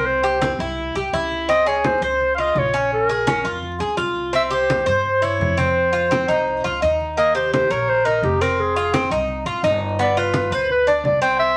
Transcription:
0.00 0.53 C2 medium
0.00 0.23 C4 medium
0.06 0.60 C5 medium
0.06 high conga soft
0.24 0.41 G4 medium
0.24 high conga soft
0.41 0.59 C4 medium
0.41 high conga loud
0.59 0.92 C2 medium
0.59 0.94 E4 medium
0.59 high conga soft
0.79 high conga soft
0.95 1.11 C2 medium
0.95 1.13 G4 medium
0.95 high conga soft
1.13 1.96 C#2 medium
1.13 1.48 E4 medium
1.13 high conga soft
1.32 high conga soft
1.49 1.66 C4 medium
1.49 1.69 D#5 loud
1.49 high conga soft
1.66 2.01 G#4 medium
1.66 1.87 C#5 medium
1.66 high conga soft
1.84 2.03 C5 medium
1.84 high conga medium
2.01 2.51 C#2 medium
2.01 2.37 C5 medium
2.01 2.32 C5 medium
2.21 high conga soft
2.35 2.73 F4 medium
2.35 2.41 F5 medium
2.35 high conga soft
2.40 2.60 D#5 medium
2.55 3.39 A#1 medium
2.55 2.93 C#5 medium
2.55 high conga medium
2.74 3.08 C#4 medium
2.91 3.60 A#4 medium
2.91 high conga soft
3.09 3.26 G#4 medium
3.09 high conga soft
3.27 3.44 C#4 medium
3.27 high conga medium
3.44 3.77 F2 medium
3.44 3.79 F4 medium
3.44 high conga soft
3.63 high conga soft
3.80 3.97 C#2 medium
3.80 3.97 G#4 medium
3.80 high conga soft
3.97 4.81 C2 medium
3.97 4.32 F4 medium
3.97 high conga soft
4.16 high conga soft
4.33 4.51 C4 medium
4.33 4.43 E5 loud
4.33 high conga soft
4.50 4.85 G4 medium
4.50 4.85 C5 medium
4.50 high conga soft
4.70 high conga medium
4.86 5.36 G2 medium
4.86 5.21 C5 medium
4.86 5.25 C5 medium
5.05 high conga soft
5.22 5.57 E4 medium
5.22 5.60 C#5 medium
5.22 high conga soft
5.39 6.22 F2 medium
5.39 high conga medium
5.58 5.92 C4 medium
5.58 6.82 C5 medium
5.58 high conga medium
5.77 high conga soft
5.93 6.10 F4 medium
5.93 high conga soft
6.11 6.28 C4 medium
6.11 high conga medium
6.28 6.62 C2 medium
6.28 6.63 D#4 medium
6.28 high conga soft
6.47 high conga soft
6.64 6.81 C#2 medium
6.64 6.81 F4 medium
6.64 high conga soft
6.82 7.65 D#2 medium
6.82 7.16 D#4 medium
6.82 high conga soft
7.01 high conga soft
7.17 7.34 A#3 medium
7.17 7.34 D#5 loud
7.17 high conga soft
7.35 7.69 G4 medium
7.35 7.52 C5 medium
7.35 high conga soft
7.53 7.73 C5 medium
7.53 high conga medium
7.70 8.19 A#1 medium
7.70 8.05 A#4 medium
7.70 7.90 C#5 medium
7.88 8.07 C5 medium
7.88 high conga soft
8.05 8.40 D#4 medium
8.05 8.23 A#4 medium
8.05 high conga soft
8.22 9.05 F1 medium
8.22 8.43 G4 medium
8.22 high conga medium
8.41 8.75 C4 medium
8.41 8.62 A#4 medium
8.59 9.12 G#4 medium
8.59 high conga soft
8.76 8.93 F4 medium
8.76 high conga soft
8.94 9.11 C4 medium
8.94 high conga medium
9.10 9.43 C2 medium
9.10 9.45 D#4 medium
9.10 high conga soft
9.28 high conga soft
9.45 9.62 G#1 medium
9.45 9.63 F4 medium
9.45 high conga soft
9.63 10.46 G1 medium
9.63 9.98 D#4 medium
9.63 high conga soft
9.80 high conga soft
9.99 10.16 B3 medium
9.99 10.21 D5 medium
9.99 high conga soft
10.16 10.51 F4 medium
10.16 10.35 B4 medium
10.16 high conga soft
10.34 10.51 B4 medium
10.34 high conga medium
10.51 11.00 D2 medium
10.51 10.86 B4 medium
10.51 10.69 C5 medium
10.69 10.90 B4 medium
10.69 high conga soft
10.87 11.21 D4 medium
10.87 11.05 D5 medium
10.87 high conga soft
11.04 11.56 C2 medium
11.04 11.21 D5 medium
11.04 high conga medium
11.22 11.56 C4 medium
11.22 11.38 G5 medium
11.40 11.56 E5 loud
11.40 high conga soft

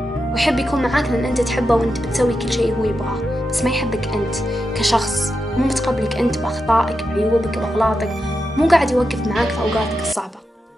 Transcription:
0.00 0.12 D3 medium
0.00 0.14 F3 medium
0.00 0.12 A#3 medium
0.00 0.37 A#3 medium
0.00 0.10 F4 medium
0.00 0.12 G4 medium
0.00 0.53 G4 medium
0.00 0.18 D#5 medium
0.14 0.48 C2 loud
0.14 3.19 C3 medium
0.14 1.68 D#3 medium
0.14 3.19 C4 medium
0.14 6.26 D#4 medium
0.14 3.19 A#4 medium
0.14 0.96 F5 loud
0.34 1.11 C4 medium
0.53 0.87 C2 medium
0.53 0.91 G4 medium
0.72 1.29 A#3 medium
0.91 1.26 C2 medium
0.91 1.49 G4 medium
0.91 1.32 D#5 medium
1.11 1.87 C4 medium
1.30 1.64 C2 medium
1.30 2.25 A#3 medium
1.49 2.06 G4 medium
1.68 2.02 C2 medium
1.68 3.21 D#3 medium
1.88 2.64 C4 medium
2.07 2.41 A#1 medium
2.07 2.45 G4 medium
2.07 2.18 G#4 medium
2.16 2.25 A#4 medium
2.24 2.83 A#3 medium
2.24 2.50 G#4 medium
2.45 2.79 C2 medium
2.45 3.02 G4 medium
2.45 2.86 A#4 medium
2.64 3.41 C4 medium
2.84 3.18 G1 medium
2.84 3.30 A#3 medium
2.84 3.27 A#4 medium
3.03 3.59 G4 medium
3.22 3.56 G#1 loud
3.22 6.29 D#3 medium
3.22 6.27 G#3 medium
3.22 6.27 C5 medium
3.22 4.03 C5 loud
3.22 9.34 G5 medium
3.41 4.17 C4 medium
3.60 3.94 G#1 medium
3.60 3.98 G4 medium
3.79 4.36 G#3 medium
3.79 5.78 F6 medium
3.99 4.33 G#1 medium
3.99 5.36 G4 medium
3.99 4.77 A#4 loud
4.18 4.94 C4 medium
4.37 4.71 G#1 medium
4.37 5.32 G#3 medium
4.75 5.10 G#1 loud
4.75 5.57 G#4 loud
4.95 5.71 C4 medium
5.14 5.48 G1 medium
5.33 5.90 G#3 medium
5.53 5.93 G#1 medium
5.53 6.10 G4 medium
5.53 6.33 C5 loud
5.72 6.38 C4 medium
5.91 6.25 D2 medium
5.91 6.38 G#3 medium
6.11 6.68 G4 medium
6.29 6.64 D#2 loud
6.29 8.84 D#3 medium
6.29 9.34 G3 medium
6.29 9.34 A#3 medium
6.29 9.00 D#5 loud
6.68 7.02 D#2 medium
6.68 7.07 G4 medium
6.87 7.45 A#3 medium
7.04 7.41 D#2 medium
7.04 7.64 G4 medium
7.04 9.01 D6 medium
7.45 7.79 D#2 medium
7.45 8.42 A#3 medium
7.65 8.22 G4 medium
7.84 8.18 D#2 medium
8.22 8.56 D2 medium
8.22 8.61 G4 medium
8.42 8.99 A#3 medium
8.61 8.95 D#2 medium
8.61 9.18 G4 medium
8.81 10.13 D4 medium
8.99 9.33 D2 medium
8.99 9.57 A#3 medium
9.19 9.76 G4 medium
9.36 9.72 D#2 loud
9.36 10.13 D#3 medium
9.36 10.13 F3 medium
9.36 10.13 A#3 medium
9.36 10.13 G4 medium
9.36 10.13 F5 medium
9.36 10.13 D6 medium
9.41 10.13 G4 medium
9.41 9.73 D5 loud
9.57 10.13 A#3 medium
9.72 9.81 F5 medium
9.72 10.13 C6 medium
9.76 10.10 D#2 medium
9.76 10.13 G4 medium
9.76 10.13 D#5 loud

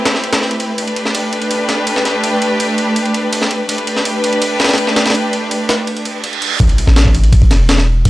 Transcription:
0.00 0.76 A3 medium
0.00 0.76 C4 medium
0.00 0.76 E4 medium
0.00 0.76 G4 medium
0.00 0.76 B4 medium
0.05 snare medium
0.05 ride medium
0.15 snare soft
0.24 ride medium
0.33 snare loud
0.33 ride medium
0.42 snare soft
0.51 ride medium
0.60 ride medium
0.78 3.67 A3 medium
0.78 3.67 D4 medium
0.78 3.67 G4 medium
0.78 3.67 B4 loud
0.78 ride medium
0.87 ride soft
0.96 ride medium
1.05 snare soft
1.15 ride medium
1.33 ride medium
1.42 ride soft
1.51 ride medium
1.69 snare soft
1.69 ride medium
1.87 ride medium
1.96 snare medium
2.05 snare soft
2.05 ride medium
2.24 ride medium
2.42 ride medium
2.60 ride medium
2.78 ride medium
2.96 ride medium
3.05 ride soft
3.14 ride medium
3.33 ride medium
3.42 snare soft
3.51 ride medium
3.69 6.58 A3 medium
3.69 6.58 D4 medium
3.69 6.58 G4 medium
3.69 6.58 B4 loud
3.69 ride medium
3.78 ride soft
3.87 ride medium
3.96 snare soft
4.05 ride medium
4.24 ride medium
4.33 ride soft
4.42 ride medium
4.60 snare medium
4.60 ride medium
4.64 snare medium
4.64 ride medium
4.69 snare medium
4.69 ride medium
4.73 snare medium
4.73 ride medium
4.78 ride medium
4.87 snare medium
4.96 snare loud
4.96 ride medium
5.06 snare medium
5.06 ride medium
5.10 snare medium
5.10 ride medium
5.15 ride medium
5.33 ride medium
5.51 ride medium
5.69 snare medium
5.69 ride medium
5.87 ride medium
5.87 reverse cymbal medium
5.97 ride soft
6.05 ride medium
6.24 ride medium
6.33 ride soft
6.42 ride medium
6.60 6.68 A1 loud
6.60 kick loud
6.60 ride medium
6.60 impact medium
6.69 ride soft
6.78 ride medium
6.87 7.53 A1 medium
6.87 snare soft
6.96 snare loud
6.96 ride medium
7.05 kick medium
7.15 ride medium
7.24 ride soft
7.33 kick loud
7.33 ride medium
7.42 kick medium
7.51 8.04 E1 loud
7.51 snare medium
7.51 ride medium
7.69 snare loud
7.69 ride medium
7.78 snare medium
8.05 8.10 A1 loud
8.05 kick loud
8.05 ride medium

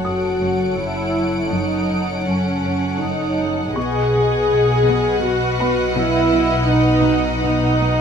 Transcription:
0.00 3.72 F#1 medium
0.00 3.71 F#2 medium
0.00 0.74 F#4 medium
0.00 3.72 A4 medium
0.00 3.33 C#5 soft
0.00 3.72 C#5 medium
0.00 3.71 F#5 medium
0.04 0.26 F#2 soft
0.04 2.23 D#6 soft
0.04 3.35 D7 soft
0.41 0.63 F#2 medium
0.78 1.01 F#2 soft
0.78 1.52 E4 medium
0.78 1.52 E4 soft
1.16 1.38 F#3 soft
1.52 1.75 F#2 soft
1.52 2.25 D#4 medium
1.52 2.27 D#4 soft
1.90 2.12 F#2 soft
2.26 2.49 F#2 soft
2.26 2.99 C#4 medium
2.26 3.01 C#4 medium
2.64 2.86 F#2 medium
3.00 3.23 F#2 soft
3.00 3.75 D#4 medium
3.39 3.61 F#3 soft
3.75 8.01 B1 medium
3.75 3.98 B2 medium
3.75 8.01 B2 medium
3.75 5.20 G#4 medium
3.75 5.23 G#4 medium
3.75 8.01 B4 medium
3.75 8.01 D#5 medium
3.75 8.01 F#5 medium
3.75 7.75 B5 soft
3.75 5.92 C#6 medium
4.13 4.35 B2 soft
4.49 4.72 B2 soft
4.49 6.94 F6 soft
4.86 5.08 B2 medium
5.23 5.45 B2 soft
5.23 5.97 F#4 medium
5.23 5.79 F#4 medium
5.59 5.81 B3 soft
5.59 7.75 B5 medium
5.96 6.18 B2 medium
5.96 6.68 E4 medium
6.33 6.55 B2 medium
6.69 6.91 B2 medium
6.69 7.40 D#4 medium
6.69 7.41 D#4 medium
6.94 7.75 E6 soft
7.06 7.28 B2 medium
7.42 7.65 B2 medium
7.42 8.01 D#4 medium
7.79 8.01 B3 soft

